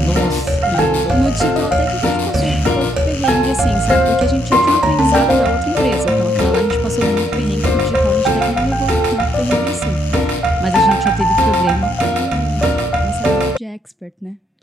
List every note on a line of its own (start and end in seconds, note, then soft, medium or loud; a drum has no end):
0.00 0.16 D2 medium
0.00 0.14 F5 medium
0.00 high conga medium
0.15 0.41 C2 medium
0.15 0.38 D4 medium
0.15 0.38 F4 medium
0.15 0.38 A#4 medium
0.15 bombo rim medium
0.15 high conga medium
0.15 short guiro medium
0.32 short guiro medium
0.47 0.72 F1 medium
0.47 bombo low medium
0.47 cowbell loud
0.47 long guiro medium
0.63 0.78 F5 medium
0.63 bombo rim medium
0.74 1.03 C2 medium
0.74 1.00 C4 medium
0.74 0.77 G5 medium
0.74 bombo rim medium
0.79 1.00 F4 medium
0.79 1.01 A4 medium
0.79 1.09 G#5 medium
0.79 high conga medium
0.79 short guiro medium
0.94 short guiro medium
1.09 1.41 A1 medium
1.09 1.25 F5 medium
1.09 bombo low medium
1.09 cowbell medium
1.09 low conga medium
1.09 long guiro medium
1.26 1.41 D#5 medium
1.40 1.66 F1 loud
1.40 1.62 C4 medium
1.40 1.63 F4 medium
1.40 1.63 A4 medium
1.40 1.56 F5 medium
1.40 bombo rim medium
1.40 high conga medium
1.40 short guiro medium
1.56 1.71 D#5 medium
1.56 short guiro medium
1.71 1.97 A#1 medium
1.71 2.62 F5 medium
1.71 bombo low medium
1.71 cowbell loud
1.71 long guiro medium
1.87 bombo rim medium
2.03 2.28 F2 medium
2.03 2.25 D4 medium
2.03 2.25 F4 medium
2.03 2.25 A#4 medium
2.03 bombo rim medium
2.03 high conga medium
2.03 short guiro medium
2.19 short guiro medium
2.34 2.66 D2 medium
2.34 bombo low medium
2.34 cowbell loud
2.34 low conga medium
2.34 long guiro medium
2.50 high conga medium
2.65 2.91 A#1 loud
2.65 2.87 D4 medium
2.65 2.87 F4 medium
2.65 2.88 A#4 loud
2.65 bombo rim medium
2.65 high conga medium
2.65 low conga medium
2.65 short guiro medium
2.81 short guiro medium
2.96 3.22 F1 medium
2.96 bombo low medium
2.96 cowbell loud
2.96 long guiro medium
3.24 3.49 C4 medium
3.24 3.26 G5 medium
3.24 short guiro medium
3.28 3.53 C2 medium
3.28 3.50 F4 medium
3.28 3.50 A4 medium
3.28 3.58 G#5 loud
3.28 bombo rim medium
3.28 high conga medium
3.43 short guiro medium
3.59 3.90 A1 loud
3.59 3.74 F5 medium
3.59 bombo low medium
3.59 cowbell medium
3.59 low conga medium
3.59 long guiro medium
3.75 3.89 F5 medium
3.90 4.15 F1 medium
3.90 4.12 C4 medium
3.90 4.12 F4 medium
3.90 4.19 C5 medium
3.90 4.12 C5 medium
3.90 4.21 F5 loud
3.90 bombo low medium
3.90 bombo rim medium
3.90 high conga medium
3.90 short guiro medium
4.06 short guiro medium
4.21 4.46 A#1 loud
4.21 bombo low medium
4.21 cowbell medium
4.21 long guiro medium
4.52 4.77 F2 medium
4.52 4.74 D4 medium
4.52 4.74 F4 medium
4.52 4.74 A#4 medium
4.52 4.82 C6 medium
4.52 bombo rim medium
4.52 high conga medium
4.52 high timbale medium
4.52 short guiro medium
4.67 high timbale medium
4.67 short guiro medium
4.83 5.15 D2 medium
4.83 4.98 A#5 medium
4.83 bombo low medium
4.83 cowbell loud
4.83 high conga medium
4.83 long guiro medium
4.99 5.14 A5 medium
4.99 low timbale loud
5.12 5.40 C2 medium
5.12 5.36 D4 medium
5.12 5.37 F4 medium
5.12 5.37 A#4 medium
5.12 5.42 D5 medium
5.12 5.29 G5 medium
5.12 bombo rim medium
5.12 low timbale medium
5.12 short guiro medium
5.29 5.44 C5 medium
5.29 5.42 F5 medium
5.29 low conga medium
5.29 low timbale medium
5.29 short guiro medium
5.43 5.71 F2 medium
5.43 5.73 F5 medium
5.43 bombo low medium
5.43 bombo rim medium
5.43 high conga soft
5.43 high timbale medium
5.43 long guiro medium
5.75 6.02 C2 medium
5.75 5.99 C4 medium
5.75 5.99 F4 medium
5.75 5.99 A4 medium
5.75 5.98 D5 medium
5.75 bombo rim medium
5.75 high conga medium
5.75 high timbale medium
5.75 short guiro medium
5.92 bombo rim medium
5.92 high timbale medium
5.92 short guiro medium
5.99 6.07 D5 medium
6.06 6.39 A2 medium
6.06 6.51 C5 medium
6.06 bombo rim medium
6.06 high conga soft
6.06 high timbale medium
6.06 long guiro medium
6.39 6.64 F2 medium
6.39 6.61 C4 medium
6.39 6.61 F4 medium
6.39 6.61 A4 medium
6.39 bombo low medium
6.39 bombo rim medium
6.39 high conga medium
6.39 high timbale medium
6.39 low timbale medium
6.39 short guiro medium
6.54 7.75 A#4 medium
6.54 bombo rim medium
6.54 high timbale medium
6.54 short guiro medium
6.70 6.95 A#1 medium
6.70 bombo low medium
6.70 bombo rim medium
6.70 high conga soft
6.70 high timbale medium
6.70 long guiro medium
6.86 low conga medium
7.01 7.26 F2 medium
7.01 7.23 D4 medium
7.01 7.24 F4 medium
7.01 7.24 A#4 loud
7.01 bombo rim medium
7.01 high conga medium
7.01 high timbale medium
7.01 short guiro medium
7.17 bombo rim medium
7.17 high timbale medium
7.17 short guiro medium
7.32 7.66 D2 medium
7.32 bombo rim medium
7.32 high conga soft
7.32 high timbale medium
7.32 long guiro medium
7.64 7.89 G1 medium
7.64 7.86 D4 medium
7.64 7.86 F4 medium
7.64 7.86 C5 loud
7.64 bombo low medium
7.64 bombo rim medium
7.64 high conga medium
7.64 low conga medium
7.64 high timbale medium
7.64 short guiro medium
7.79 bombo rim medium
7.79 high timbale medium
7.79 short guiro medium
7.94 8.20 F1 medium
7.94 8.23 C5 medium
7.94 bombo low medium
7.94 bombo rim medium
7.94 high conga soft
7.94 high timbale medium
7.94 long guiro medium
8.25 8.51 C2 medium
8.25 8.48 C4 medium
8.25 8.48 F4 medium
8.25 8.49 A4 medium
8.25 8.40 G5 loud
8.25 bombo rim medium
8.25 high conga medium
8.25 high timbale medium
8.25 short guiro medium
8.41 8.48 F5 medium
8.41 bombo rim medium
8.41 high timbale medium
8.41 short guiro medium
8.56 8.89 A1 medium
8.56 8.64 F5 medium
8.56 bombo rim medium
8.56 high conga soft
8.56 high timbale medium
8.56 long guiro medium
8.72 9.21 G5 medium
8.88 9.14 F1 medium
8.88 9.11 C4 medium
8.88 9.11 F4 medium
8.88 9.11 A4 medium
8.88 bombo low medium
8.88 bombo rim loud
8.88 high conga medium
8.88 high timbale medium
8.88 short guiro medium
9.04 bombo rim medium
9.04 high timbale medium
9.04 short guiro medium
9.18 9.45 A#1 medium
9.18 9.26 F5 medium
9.18 bombo low medium
9.18 bombo rim medium
9.18 high conga soft
9.18 high timbale medium
9.18 long guiro medium
9.34 9.41 D5 medium
9.34 low conga medium
9.50 9.76 F2 medium
9.50 9.73 D4 medium
9.50 9.73 F4 medium
9.50 9.73 A#4 medium
9.50 10.24 D5 medium
9.50 bombo rim medium
9.50 high conga medium
9.50 high timbale medium
9.50 short guiro medium
9.67 bombo rim medium
9.67 high timbale medium
9.67 short guiro medium
9.82 10.14 D2 medium
9.82 bombo rim medium
9.82 high conga soft
9.82 high timbale medium
9.82 long guiro medium
10.13 10.38 A#1 medium
10.13 10.35 D4 medium
10.13 10.35 F4 medium
10.13 10.35 A#4 medium
10.13 bombo low medium
10.13 bombo rim medium
10.13 high conga medium
10.13 low conga medium
10.13 high timbale medium
10.13 low timbale medium
10.13 short guiro medium
10.29 bombo rim medium
10.29 high timbale medium
10.29 short guiro medium
10.43 10.69 F1 medium
10.43 10.76 F5 loud
10.43 bombo low medium
10.43 bombo rim medium
10.43 high conga soft
10.43 high timbale medium
10.43 long guiro medium
10.74 11.01 C2 medium
10.74 10.98 C4 medium
10.74 10.98 F4 medium
10.74 10.98 A4 medium
10.74 10.89 A5 loud
10.74 bombo rim medium
10.74 high conga medium
10.74 high timbale medium
10.74 short guiro medium
10.89 11.04 G5 loud
10.89 bombo rim medium
10.89 high timbale medium
10.89 short guiro medium
11.06 11.38 A1 medium
11.06 11.13 G5 loud
11.06 bombo rim medium
11.06 high conga soft
11.06 high timbale medium
11.06 long guiro medium
11.21 11.65 A5 medium
11.38 11.63 F1 medium
11.38 11.60 C4 medium
11.38 11.60 F4 medium
11.38 11.60 C5 medium
11.38 bombo low medium
11.38 bombo rim medium
11.38 high conga medium
11.38 high timbale medium
11.38 low timbale medium
11.38 short guiro medium
11.54 bombo rim medium
11.54 high timbale medium
11.54 short guiro medium
11.67 11.94 A#1 medium
11.67 11.75 G5 loud
11.67 bombo low medium
11.67 bombo rim medium
11.67 high conga soft
11.67 high timbale medium
11.67 long guiro medium
11.83 11.90 F5 medium
11.99 12.25 F2 medium
11.99 12.22 D4 medium
11.99 12.22 F4 medium
11.99 12.23 A#4 medium
11.99 12.64 F5 medium
11.99 bombo rim medium
11.99 high conga medium
11.99 high timbale medium
11.99 short guiro medium
12.16 bombo rim medium
12.16 high timbale medium
12.16 short guiro medium
12.31 12.63 D2 medium
12.31 bombo rim medium
12.31 high conga soft
12.31 high timbale medium
12.31 long guiro medium
12.61 12.88 A#1 medium
12.61 12.85 D4 medium
12.61 12.85 F4 medium
12.61 12.85 A#4 medium
12.61 12.94 D5 medium
12.61 bombo low medium
12.61 bombo rim loud
12.61 high conga medium
12.61 low conga medium
12.61 high timbale medium
12.61 low timbale medium
12.61 short guiro medium
12.78 bombo rim medium
12.78 high timbale medium
12.78 short guiro medium
12.93 13.19 F1 medium
12.93 13.26 F5 medium
12.93 bombo low medium
12.93 bombo rim medium
12.93 high conga soft
12.93 high timbale medium
12.93 long guiro medium
13.24 13.50 C2 medium
13.24 13.47 C4 medium
13.24 13.47 F4 medium
13.24 13.47 A4 medium
13.24 13.57 D5 medium
13.24 bombo rim medium
13.24 high conga medium
13.24 high timbale medium
13.24 short guiro medium
13.41 bombo rim medium
13.41 high timbale medium
13.41 short guiro medium